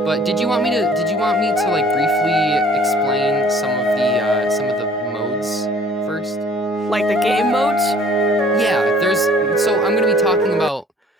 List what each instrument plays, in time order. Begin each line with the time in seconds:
Already playing: harmonium G#2 G#3
0.55 native american-style wooden flute D#5
0.64 native american-style wooden flute F5
0.73 native american-style wooden flute D#5
0.82 native american-style wooden flute F5
0.92 native american-style wooden flute D#5
1.17 native american-style wooden flute F5
1.56 native american-style wooden flute F#5
1.60 native american-style wooden flute G#5
1.68 native american-style wooden flute F#5
2.64 native american-style wooden flute F5
3.07 native american-style wooden flute D#5
6.98 native american-style wooden flute D#5
7.16 native american-style wooden flute F5
7.28 native american-style wooden flute F#5
7.39 native american-style wooden flute G#5
7.51 native american-style wooden flute F5
7.73 glass harmonica G#4
7.98 native american-style wooden flute D#5
8.39 native american-style wooden flute C#5
9.53 native american-style wooden flute B4
10.40 native american-style wooden flute A#4
10.45 native american-style wooden flute B4
10.53 native american-style wooden flute A#4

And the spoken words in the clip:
But did you want me to did you want me to like briefly explain some of the uh some of the modes first? Like the game modes. Yeah, there's so I'm going to be talking about